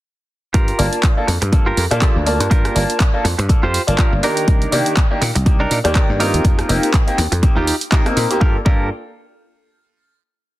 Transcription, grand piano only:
0.78 1.14 A#3 medium
0.78 1.14 D4 medium
0.78 1.14 F4 medium
0.78 1.14 A5 medium
1.17 1.26 A#3 medium
1.17 1.26 D4 medium
1.17 1.27 F4 medium
1.17 1.27 A4 medium
1.53 1.64 A#3 medium
1.53 1.64 D4 medium
1.53 1.65 F4 medium
1.53 1.65 A4 medium
1.91 2.24 A#3 medium
1.91 2.24 D4 medium
1.91 2.24 F4 medium
1.91 2.24 A5 loud
2.26 2.73 A#3 medium
2.26 2.73 D4 medium
2.26 2.73 F4 medium
2.26 2.73 A5 loud
2.75 3.11 A#3 medium
2.75 3.11 D4 medium
2.75 3.11 F4 medium
2.75 3.11 A5 medium
3.14 3.23 A#3 medium
3.14 3.23 D4 medium
3.14 3.23 F4 medium
3.14 3.23 A4 medium
3.49 3.61 A#3 medium
3.49 3.61 D4 medium
3.49 3.61 F4 medium
3.49 3.61 A4 medium
3.87 4.20 A#3 medium
3.87 4.21 D4 medium
3.87 4.21 F4 medium
3.87 4.21 A5 loud
4.23 4.70 D#3 medium
4.23 4.70 A#3 medium
4.23 4.70 G4 loud
4.23 4.70 D5 medium
4.72 5.07 D#3 medium
4.72 5.07 A#3 medium
4.72 5.08 G4 loud
4.72 5.07 D5 medium
5.10 5.20 A#3 medium
5.10 5.20 D4 medium
5.10 5.20 D#4 medium
5.10 5.20 G4 medium
5.46 5.58 A#3 medium
5.46 5.58 D4 medium
5.46 5.58 D#4 medium
5.46 5.58 G4 loud
5.84 6.17 D#3 medium
5.84 6.17 A#3 medium
5.84 6.17 G4 loud
5.84 6.17 D5 medium
6.20 6.66 A#3 medium
6.20 6.67 C4 medium
6.20 6.67 D#4 medium
6.20 6.67 G4 loud
6.69 7.04 A#3 medium
6.69 7.04 C4 medium
6.69 7.04 D#4 medium
6.69 7.04 G4 medium
7.07 7.16 A#3 medium
7.07 7.17 C4 medium
7.07 7.17 D#4 medium
7.07 7.17 G4 loud
7.43 7.55 A#3 medium
7.43 7.55 C4 medium
7.43 7.55 D#4 medium
7.43 7.55 G4 loud
7.92 8.03 A#3 medium
7.92 8.03 C4 medium
7.92 8.03 D#4 medium
7.92 8.03 G4 loud
8.06 8.27 A#3 medium
8.06 8.27 C4 medium
8.06 8.27 D#4 medium
8.06 8.27 A#4 loud
8.30 8.39 A#3 medium
8.30 8.40 C4 medium
8.30 8.40 D#4 medium
8.30 8.40 G4 loud
8.40 8.56 A#3 medium
8.40 8.56 D4 medium
8.65 8.84 A#3 medium
8.65 8.85 D4 medium
8.65 8.85 F4 medium
8.65 8.85 A4 medium

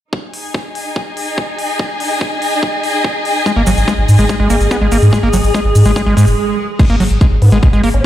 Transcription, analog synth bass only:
3.56 3.64 G#1 medium
3.67 3.74 G#1 loud
3.77 3.84 G#1 medium
3.98 4.05 G#1 medium
4.09 4.16 G#2 medium
4.19 4.26 G#1 medium
4.40 4.47 G#1 medium
4.50 4.57 G#1 loud
4.61 4.68 G#1 medium
4.81 4.89 G#1 medium
4.92 4.99 G#1 medium
5.02 5.09 G#2 medium
5.23 5.30 G#1 medium
5.34 5.41 G#1 loud
5.44 5.51 G#1 medium
5.65 5.72 G#1 medium
5.75 5.82 G#2 medium
5.86 5.93 G#1 medium
6.06 6.14 G#1 medium
6.17 6.24 G#2 loud
6.27 6.34 F#1 medium
6.90 6.97 G#1 medium
7.00 7.07 G#1 loud
7.11 7.18 G#1 medium
7.31 7.39 G#1 medium
7.42 7.49 G#2 loud
7.52 7.59 G#1 medium
7.73 7.80 G#1 medium
7.84 7.91 G#1 loud
7.94 8.01 G#1 medium

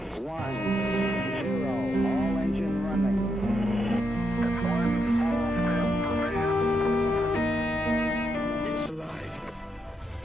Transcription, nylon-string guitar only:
0.38 3.38 C3 soft
0.65 0.91 G3 soft
0.92 1.16 G3 soft
0.92 1.16 C4 soft
1.18 1.59 C4 soft
1.44 1.85 G3 soft
1.69 1.93 C4 soft
1.94 2.16 G3 soft
1.94 2.17 C4 soft
2.17 2.91 G3 soft
2.68 2.91 C4 soft
2.92 3.15 G3 soft
2.92 3.15 C4 soft
3.17 3.42 G3 soft
3.42 6.32 A#2 soft
3.66 3.89 A#3 soft
3.90 4.12 A#3 soft
3.90 4.13 D4 soft
4.15 4.53 F3 soft
4.37 4.75 A#3 soft
4.61 4.99 F3 soft
4.84 5.05 A#3 soft
4.84 5.06 D4 soft
5.07 5.81 A#3 soft
5.56 5.99 F3 soft
5.83 6.07 A#3 soft
5.83 6.07 D4 soft
6.10 6.36 A#3 soft
6.35 8.86 D#3 soft
6.60 6.84 A#3 soft
6.85 7.08 A#3 soft
6.85 7.09 D#4 soft
7.10 7.50 D#4 soft
7.35 7.75 A#3 soft
7.60 7.84 D#4 soft
7.85 8.08 A#3 soft
7.85 8.08 D#4 soft
8.10 8.86 A#3 soft
8.61 8.86 D#4 soft

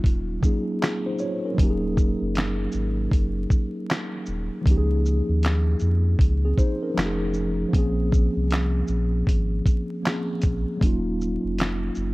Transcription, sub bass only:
0.04 0.38 D#1 medium
1.59 2.14 D#1 loud
2.22 2.68 F#1 medium
2.74 3.08 G#1 medium
3.12 3.46 F#1 medium
4.28 4.50 D#1 medium
4.66 5.22 C#2 loud
5.29 5.75 D#2 medium
5.82 6.15 F2 medium
6.19 6.53 C#2 loud
6.97 7.65 F1 loud
7.74 8.29 A#1 medium
8.37 8.83 C2 medium
8.89 9.23 A#1 loud
9.27 9.61 G#1 loud
10.44 10.65 A#1 medium
10.81 11.37 D#1 loud
11.44 11.90 F1 medium
11.97 12.13 F#1 medium

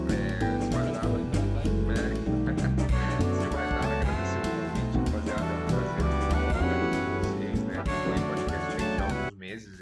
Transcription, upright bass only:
0.09 0.39 A1 loud
0.40 0.70 G1 loud
0.70 0.89 B1 loud
0.90 muted upright bass stroke soft
1.02 1.11 A1 medium
1.11 1.22 G1 medium
1.23 1.32 E1 medium
1.33 1.63 G1 loud
1.64 1.94 F#1 loud
1.95 2.25 A1 loud
2.26 2.56 B1 loud
2.57 2.88 C2 loud
2.89 3.18 B1 loud
3.19 3.49 F#2 loud
3.50 3.80 D2 medium
3.81 4.11 C#2 loud
4.12 4.43 F#2 medium
4.43 4.74 E2 loud
4.75 5.05 B1 medium
5.06 5.36 D#2 loud
5.36 5.67 E2 medium
5.67 5.86 B1 loud
5.88 muted upright bass stroke soft
5.98 6.29 C#2 loud
6.30 6.59 D2 loud
6.60 6.91 E2 loud
6.91 7.22 F#2 loud
7.22 7.53 G2 medium
7.53 7.72 A2 loud
7.73 muted upright bass stroke soft
7.85 7.96 D2 medium
7.95 8.05 C#2 medium
8.06 8.15 A1 medium
8.16 8.46 F2 loud
8.47 8.77 E2 medium
8.78 9.07 D2 loud
9.08 9.27 C#2 medium

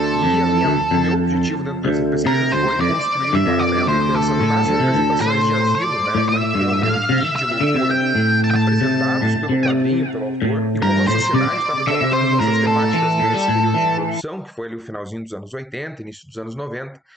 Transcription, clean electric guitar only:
0.00 0.22 D2 loud
0.23 0.63 F2 medium
0.65 0.77 D2 medium
0.78 0.91 D2 medium
0.91 1.44 F2 loud
1.85 2.24 D2 medium
2.25 2.51 C3 medium
2.53 2.65 D2 loud
2.66 2.78 D2 medium
2.79 2.91 F2 medium
2.92 muted clean electric guitar stroke medium
3.33 3.45 G2 loud
3.46 3.85 F2 medium
3.86 4.39 D2 medium
4.40 4.65 A2 medium
4.66 4.79 D2 medium
4.80 4.92 C3 medium
4.94 5.19 D2 loud
5.20 5.73 A2 medium
6.15 6.53 A2 medium
6.54 6.80 G2 medium
6.82 6.93 A2 medium
6.96 7.08 A2 medium
7.09 7.20 C3 medium
7.22 muted clean electric guitar stroke medium
7.60 7.73 D3 loud
7.74 8.13 C3 medium
8.15 8.80 A2 medium
8.81 9.20 C3 medium
9.22 9.33 A2 medium
9.36 9.48 A2 medium
9.49 10.00 C3 medium
10.42 10.80 A2 loud
10.82 11.07 G2 loud
11.08 11.20 A2 loud
11.21 11.33 A2 medium
11.33 11.46 C3 loud
11.47 muted clean electric guitar stroke medium
11.87 12.00 D3 medium
12.01 12.40 C3 medium
12.40 12.93 A2 medium
12.93 13.19 E3 loud
13.20 13.32 A2 medium
13.33 13.46 G3 medium
13.48 13.73 A2 loud
13.74 14.22 E3 medium

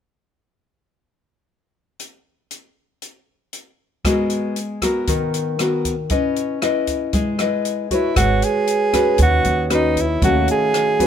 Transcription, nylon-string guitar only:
4.05 5.06 G#3 medium
4.05 4.56 B3 soft
4.05 4.57 F#4 soft
4.05 4.57 A#4 medium
4.83 5.56 B3 medium
4.83 5.56 F#4 medium
4.83 5.56 A#4 medium
5.08 6.08 D#3 medium
5.60 5.94 B3 soft
5.60 5.95 F#4 soft
5.60 5.95 A#4 medium
6.11 7.11 C#4 medium
6.11 6.58 E4 soft
6.11 6.58 B4 soft
6.11 6.58 D#5 medium
6.62 7.35 E4 medium
6.62 7.36 B4 medium
6.62 7.36 D#5 medium
7.14 8.14 G#3 medium
7.40 7.87 E4 medium
7.40 7.87 B4 medium
7.40 7.87 D#5 medium
7.91 8.66 F#4 medium
7.91 8.66 B4 medium
7.91 8.66 C#5 medium
8.16 9.16 G#3 medium
8.93 9.66 C#4 medium
8.93 9.66 F#4 medium
8.93 9.67 B4 medium
9.20 10.20 D#3 medium
9.70 10.04 C#4 medium
9.70 10.04 F#4 medium
9.70 10.04 B4 medium
10.23 11.06 D#3 medium
10.23 10.95 A3 medium
10.23 10.96 C#4 medium
10.23 10.96 F#4 medium
10.99 11.06 C4 medium
10.99 11.06 F#4 medium
10.99 11.06 B4 medium

